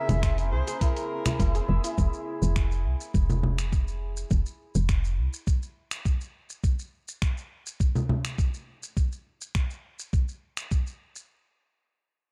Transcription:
Already playing: synth drone C#3 A#3 C4 E4 G#4, santur G#4 A#4 C5, kamancheh E5
0.09 fm bass F1, santur E4, closed hi-hat, low conga, shaker
0.23 santur C5, finger snap, kick, closed hi-hat, shaker
0.38 closed hi-hat, shaker
0.52 fm bass C2, santur G#4, kamancheh C5
0.67 santur G#4, closed hi-hat, shaker
0.81 santur E4, kamancheh A#4, kick, closed hi-hat, shaker
0.97 closed hi-hat, shaker
1.26 santur E4, finger snap, closed hi-hat, low conga, shaker
1.40 fm bass F1, santur E4, kick, closed hi-hat, shaker
1.55 santur G#4, closed hi-hat, shaker
1.68 fm bass F1, santur E5
1.84 santur E4, closed hi-hat, shaker
1.98 fm bass F1, kick, shaker
2.13 shaker
2.42 fm bass F1, shaker
2.56 finger snap, kick, shaker
2.71 shaker
2.85 fm bass C2
3.01 shaker
3.14 fm bass F1, kick, shaker
3.30 low conga, shaker
3.43 low conga
3.59 finger snap, shaker
3.73 kick, shaker
3.88 shaker
4.17 shaker
4.31 fm bass F1, kick, shaker
4.46 shaker
4.75 fm bass F1, shaker
4.89 finger snap, kick, shaker
5.04 shaker
5.18 fm bass C2
5.33 shaker
5.47 kick, shaker
5.63 shaker
5.91 finger snap, shaker
6.05 kick, shaker
6.21 shaker
6.50 shaker
6.64 kick, shaker
6.79 shaker
7.08 shaker
7.22 finger snap, kick, shaker
7.38 shaker
7.66 shaker
7.80 kick, shaker
7.95 low conga, shaker
8.09 low conga
8.25 finger snap, shaker
8.38 kick, shaker
8.54 shaker
8.83 shaker
8.97 kick, shaker
9.12 shaker
9.41 shaker
9.55 finger snap, kick, shaker
9.70 shaker
9.99 shaker
10.13 kick, shaker
10.28 shaker
10.57 finger snap, shaker
10.71 kick, shaker
10.87 shaker
11.16 shaker

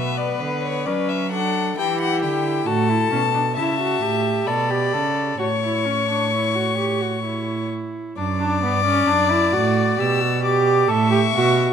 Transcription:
Already playing: cello B2, viola B3, violin B4 E5
0.17 violin D5
0.40 cello D3, violin B4
0.63 violin C#5
0.86 cello F#3, viola C#4, violin B4 D5
1.09 violin E5
1.31 viola D4, violin A4 F#5
1.76 cello E3, viola E4, violin G4 G5
2.01 violin F#5
2.22 cello D3, violin G5
2.67 cello A2, viola F#4, violin A4 A5
2.89 viola E4
3.12 cello B2, viola C#4
3.34 viola D4
3.56 cello C#3, viola E4, violin E5 A5
3.80 viola F#4
4.02 cello A2, viola G4
4.47 cello B2, viola A4, violin D5 B5
4.70 viola G4
4.93 cello C#3, viola A4
5.39 cello A2, viola F#4, violin C#5 C#6
5.62 viola E4
5.85 viola C#4
6.08 viola D4
6.33 viola E4
6.55 viola F#4
6.78 viola G4
7.01 viola F#4
7.24 viola E4
8.17 cello F#2, viola D4, violin D5 D6
8.39 viola D4
8.63 cello G2, viola B3
8.85 viola C#4
9.07 cello F#2, viola D4
9.30 viola E4
9.53 cello A2, viola F#4
9.98 cello B2, viola G4, violin E6
10.20 viola F#4
10.43 viola G4, violin D6
10.88 cello A2, viola A4, violin E5 C#6
11.11 viola G4
11.34 cello B2, viola F#4

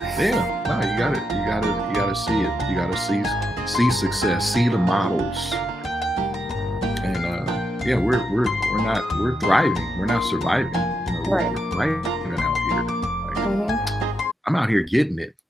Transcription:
Already playing: five-string banjo A#3 D4
0.00 upright bass F1, steel-string acoustic guitar F2, five-string banjo F4, mandolin A#5
0.17 five-string banjo A#4
0.32 steel-string acoustic guitar F3 A#3 D4 F4, mandolin A#3 F4 D5 F5 A#5, five-string banjo A#3
0.49 steel-string acoustic guitar D4 F4, five-string banjo F4
0.65 upright bass A#1, steel-string acoustic guitar A#2, five-string banjo A#3, mandolin G5
0.82 five-string banjo D4, mandolin G5
0.97 steel-string acoustic guitar F3 A#3 D4 F4, mandolin A#3 F4 D5 A#5, five-string banjo F4
1.14 steel-string acoustic guitar D4 F4, five-string banjo A#4, mandolin A#5
1.30 upright bass F1, steel-string acoustic guitar F2, five-string banjo F4, mandolin A#5
1.47 five-string banjo A#4
1.62 steel-string acoustic guitar F3 A#3 D4 F4, mandolin A#3 F4 D5 A#5 D6, five-string banjo F4
1.79 five-string banjo D4, steel-string acoustic guitar D4 F4
1.94 upright bass A#1, steel-string acoustic guitar A#2, five-string banjo A#3, mandolin D6
2.27 upright bass D2, steel-string acoustic guitar F3 A#3 D4 F4, mandolin A#3 F4 D5 A#5, five-string banjo D4
2.44 steel-string acoustic guitar D4 F4, five-string banjo F4
2.59 upright bass C2, steel-string acoustic guitar C3, five-string banjo D4, mandolin A#5
2.76 five-string banjo A#4
2.92 upright bass A#1, steel-string acoustic guitar A#2, mandolin A#3 F4 D5 F5 A#5, five-string banjo F4
3.09 five-string banjo A#3
3.24 upright bass G#1, steel-string acoustic guitar G#2, five-string banjo D#4, mandolin G#5
3.41 five-string banjo G#4, mandolin G#5
3.56 upright bass F1, steel-string acoustic guitar G#3 C4 D#4 G#4, mandolin C4 G#4 D#5 G#5, five-string banjo C4
3.74 five-string banjo D#4, steel-string acoustic guitar D#4 G#4, mandolin C6
3.89 upright bass G1, steel-string acoustic guitar G2, five-string banjo G#4, mandolin A#5
4.06 five-string banjo A#4
4.21 upright bass G#1, steel-string acoustic guitar G#2, mandolin C4 G#4 D#5 G#5, five-string banjo C4
4.39 five-string banjo G#4
4.48 mandolin G#5
4.54 upright bass A#1, steel-string acoustic guitar A#2, five-string banjo A#3, mandolin A#5
4.72 five-string banjo F4
4.86 steel-string acoustic guitar F3 A#3 D4 F4, mandolin A#3 F4 D5 A#5, five-string banjo D4
5.04 steel-string acoustic guitar D4 F4, five-string banjo F4
5.19 upright bass F1, steel-string acoustic guitar C3, five-string banjo D4
5.37 five-string banjo A#4
5.51 steel-string acoustic guitar D3, mandolin A#3 F4 D5 F5 A#5, five-string banjo F4
5.69 five-string banjo A#3
5.84 upright bass D#2, steel-string acoustic guitar D#3, mandolin G5
6.02 mandolin G5
6.16 upright bass F1, steel-string acoustic guitar G3 A#3 D#4 G4, five-string banjo A#3 D#4 G4
6.34 mandolin A#5
6.49 upright bass G1, steel-string acoustic guitar A#2, mandolin A#5
6.81 upright bass G#1, steel-string acoustic guitar G3 A#3 D#4 G4, five-string banjo A#3 D#4 G4, mandolin G5
6.99 steel-string acoustic guitar D#4 G4
7.14 upright bass A#1, steel-string acoustic guitar A#2, mandolin F5
7.46 steel-string acoustic guitar F3 A#3 D4 F4, five-string banjo A#3 D4 F4, mandolin G5
7.79 upright bass C2, steel-string acoustic guitar C3, mandolin F5
8.12 upright bass A#1, steel-string acoustic guitar G2, five-string banjo A#3 D4 F4, mandolin A#5
8.44 upright bass G#1, steel-string acoustic guitar G#2, mandolin C6
8.62 mandolin C6
8.78 steel-string acoustic guitar G#3 C4 D#4 G#4, five-string banjo C4 D#4 G#4
8.95 steel-string acoustic guitar D#4 G#4, mandolin D#6
9.10 upright bass D#2, steel-string acoustic guitar D#3, mandolin D#6
9.42 steel-string acoustic guitar G#3 C4 D#4 G#4, five-string banjo C4 D#4 G#4, mandolin C6
9.75 upright bass A#1, steel-string acoustic guitar A#2, mandolin A#5
10.08 steel-string acoustic guitar F3 A#3 D4 F4, five-string banjo A#3 D4 F4, mandolin C6
10.25 steel-string acoustic guitar D4 F4
10.41 upright bass F1, steel-string acoustic guitar F2, mandolin A#5
10.73 steel-string acoustic guitar F3 A#3 D4 F4, five-string banjo A#3 D4 F4, mandolin G#5
10.91 steel-string acoustic guitar D4 F4
11.06 upright bass A#1, steel-string acoustic guitar A#2, mandolin A#5
11.25 mandolin A#5
11.38 steel-string acoustic guitar F3 A#3 D4 F4, mandolin A#3 F4 D5 A#5, five-string banjo A#3 D4 F4
11.56 mandolin D6
11.71 upright bass F1, steel-string acoustic guitar F2, mandolin D6
12.03 steel-string acoustic guitar F3 A#3 D4 F4, mandolin A#3 F4 D5 A#5, five-string banjo A#3 D4 F4
12.21 steel-string acoustic guitar D4 F4
12.37 upright bass A#1, steel-string acoustic guitar A#2, mandolin C6
12.55 mandolin C6
12.69 steel-string acoustic guitar F3 A#3 D4 F4, mandolin A#3 F4 D5 A#5, five-string banjo A#3 D4 F4
12.88 mandolin D6
13.02 upright bass F1, steel-string acoustic guitar F2, mandolin D6
13.35 steel-string acoustic guitar F3 A#3 D4 F4, mandolin A#3 F4 D5 F5 A#5, five-string banjo A#3 D4 F4
13.52 steel-string acoustic guitar D4 F4
13.68 upright bass G#1, steel-string acoustic guitar G#2, mandolin G#5
13.87 mandolin G#5
14.00 steel-string acoustic guitar G#3 C4 D#4 G#4, mandolin C4 G#4 D#5 G#5, five-string banjo C4 D#4 G#4
14.19 mandolin C6

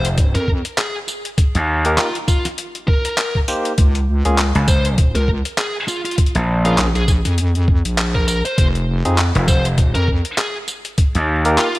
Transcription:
Already playing: slap bass F1
0.05 closed hi-hat
0.18 kick, closed hi-hat
0.35 wobble bass F2, lead electric guitar A#4, snare, closed hi-hat
0.48 kick
0.65 closed hi-hat
0.78 lead electric guitar G#4, clap, closed hi-hat
1.08 tambourine
1.25 closed hi-hat
1.38 kick, closed hi-hat
1.55 slap bass D#2, closed hi-hat
1.85 tine electric piano A#3 D#4 G4 A#4, closed hi-hat
1.98 lead electric guitar F4, clap, closed hi-hat
2.15 closed hi-hat
2.28 lead electric guitar F4, kick, tambourine
2.45 snare, closed hi-hat
2.58 closed hi-hat
2.75 closed hi-hat
2.88 lead electric guitar A#4, kick
3.05 closed hi-hat
3.18 clap, closed hi-hat
3.35 kick
3.48 tine electric piano A#3 D#4 G4 C5, tambourine
3.65 closed hi-hat
3.78 wobble bass C#2, kick, closed hi-hat
3.95 closed hi-hat
4.25 wobble bass C#2, tine electric piano A#3 C#4 F4 G#4, closed hi-hat
4.38 clap, closed hi-hat
4.55 slap bass C#2, closed hi-hat
4.68 lead electric guitar C5, kick, tambourine
4.85 closed hi-hat
4.98 kick, closed hi-hat
5.15 wobble bass C#2, lead electric guitar A#4, snare, closed hi-hat
5.28 kick
5.45 closed hi-hat
5.58 lead electric guitar G#4, clap, closed hi-hat
5.88 lead electric guitar F4, tambourine
6.05 lead electric guitar F4, closed hi-hat
6.11 closed hi-hat
6.18 kick, closed hi-hat
6.26 closed hi-hat
6.35 slap bass A#1, closed hi-hat
6.65 tine electric piano A#3 C#4 F4 G#4, lead electric guitar F4, closed hi-hat
6.78 wobble bass A#1, clap, closed hi-hat
6.95 lead electric guitar G#4, closed hi-hat
7.08 kick, tambourine
7.25 wobble bass F2, snare, closed hi-hat
7.38 closed hi-hat
7.55 closed hi-hat
7.68 kick
7.85 wobble bass A#1, closed hi-hat
7.98 clap, closed hi-hat
8.15 lead electric guitar A#4, kick
8.28 lead electric guitar A#4, tambourine
8.45 lead electric guitar C5, closed hi-hat
8.58 wobble bass F1, kick, closed hi-hat
8.75 closed hi-hat
9.05 wobble bass F2, tine electric piano C4 D#4 F4 G#4, closed hi-hat
9.18 clap, closed hi-hat
9.35 slap bass F1, closed hi-hat
9.48 lead electric guitar C5, kick, tambourine
9.65 closed hi-hat
9.78 kick, closed hi-hat
9.95 wobble bass F2, lead electric guitar A#4, snare, closed hi-hat
10.08 kick
10.25 closed hi-hat
10.38 lead electric guitar G#4, clap, closed hi-hat
10.68 tambourine
10.85 closed hi-hat
10.98 kick, closed hi-hat
11.15 slap bass D#2, closed hi-hat
11.45 tine electric piano A#3 D#4 G4 A#4, closed hi-hat
11.58 lead electric guitar F4, clap, closed hi-hat
11.75 closed hi-hat

